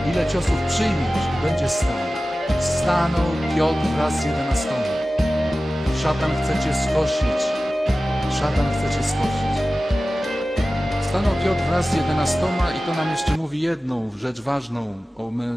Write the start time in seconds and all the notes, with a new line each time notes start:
Already playing: G2 D3 G3 A#3 D4 G4 F5
0.12 G1 G3 A#3 D4 G4, ride, tambourine
0.29 G3 A#3 D4 G4
0.46 F1 F3 C4 F4 G#4 F5, kick, ride, tambourine
0.80 C4 F4 G#4, ride, tambourine
0.96 C4 F4 G#4 G5
1.13 F3 C4 F4 G#4, snare, ride, tambourine
1.31 tambourine
1.38 F5
1.46 C4 F4 G#4 D#5, muted overdriven electric guitar stroke, ride, tambourine
1.64 C4 F4 G#4
1.80 F3 C4 F4 G#4 F5, kick, ride, tambourine
1.97 C4 F4 G#4, tambourine
2.13 F3 C4 F4 G#4 F5, ride, tambourine
2.18 G#4
2.33 muted overdriven electric guitar stroke, tambourine
2.42 D5
2.47 F1 F3 C4 F4 D#5, kick, snare, ride, tambourine
2.51 G#4
2.67 tambourine
2.82 D2 F3 C4 F4 G#4, ride, tambourine
2.99 C4 F4 G#4
3.16 D#2 D#3 G3 A#3 D#4 G4, kick, ride, tambourine
3.35 tambourine
3.43 F5
3.49 A#3 D#4 G4 G5, ride, tambourine
3.67 A#3 D#4 G4, tambourine
3.84 D#3 G3 A#3 D#4 G4, snare, ride, tambourine
4.02 tambourine
4.17 A#3 D#4 G4 F5, muted overdriven electric guitar stroke, ride, tambourine
4.34 A#3 D#4 G4, tambourine
4.51 G3 A#3 D#4 G4 D#5, kick, ride, tambourine
4.68 A#3 D#4 G4, tambourine
4.84 G3 A#3 D#4 G4, ride, tambourine
5.02 muted overdriven electric guitar stroke, tambourine
5.18 D#2 D#3 G3 A#3 D#4 G4, kick, snare, ride, tambourine
5.37 tambourine
5.52 D#2 G3 A#3 D#4 G4, ride, tambourine
5.68 A#3 D#4 G4, tambourine
5.84 C2 C3 G3 C4 D#4 G4, kick, tambourine, crash
6.20 C4 D#4 G4 F5, ride, tambourine
6.35 C4 D#4 G4
6.51 C3 G3 C4 D#4 G4, snare, ride, tambourine
6.71 tambourine
6.86 C4 D#4 G4 D#5, muted overdriven electric guitar stroke, ride, tambourine
7.02 C4 D#4 G4
7.20 G3 C4 D#4 G4 D#5, kick, ride, tambourine
7.35 C4 D#4 G4
7.40 tambourine
7.52 G3 C4 D#4 G4, ride
7.56 C4, tambourine
7.69 muted overdriven electric guitar stroke, tambourine
7.86 C2 C3 G3 C4 D#4 G4 G5, kick, snare, ride, tambourine
8.07 tambourine
8.19 C2 G3 C4 D#4 G4, ride, tambourine
8.37 C4 D#4 G4
8.54 G1 G2 D3 G3 A#3 D4 G4 F5, kick, ride, tambourine
8.90 G3 A#3 D4 G4, ride, tambourine
9.03 A#3 D4 G4 G5
9.08 G3
9.21 G2 D3 G3 A#3 D4 G4, snare, ride, tambourine
9.40 tambourine
9.56 G3 A#3 G4 D#5, muted overdriven electric guitar stroke, ride, tambourine
9.72 G3 A#3 D4 G4
9.89 G3 A#3 D4 G4 D5, kick, ride, tambourine
10.06 G3 A#3 D4 G4, tambourine
10.22 G3 A#3 D4 G4 C5, ride, tambourine
10.41 muted overdriven electric guitar stroke, tambourine
10.56 G1 G2 D3 G3 A#3 D4 G4 F5, kick, snare, ride, tambourine
10.74 tambourine
10.90 G1 G3 A#3 D4 G4, ride, tambourine
11.07 G3 A#3 D4 G4
11.24 F1 F2 C3 F3 G#3 C4 F4 G#4 F5, kick, ride, tambourine
11.58 C4 F4 G#4, ride, tambourine
11.74 F3 G#3 C4 G#4 G5
11.92 F2 C3 F3 G#3 C4 F4 G#4, snare, ride, tambourine
12.09 tambourine
12.25 C4 F4 G#4 D#5, muted overdriven electric guitar stroke, ride, tambourine
12.43 F3 G#3 C4 G#4 F5
12.59 F3 C4 F4 G#4 G5, kick, ride, tambourine
12.76 F3 G#3 C4 G#4, tambourine
12.93 F3 G#3 C4 F4 G#4 G#5, ride, tambourine
13.11 muted overdriven electric guitar stroke, tambourine
13.27 F1 F2 C3 F3 G#3 C4 F4 G#4, kick, snare, ride, tambourine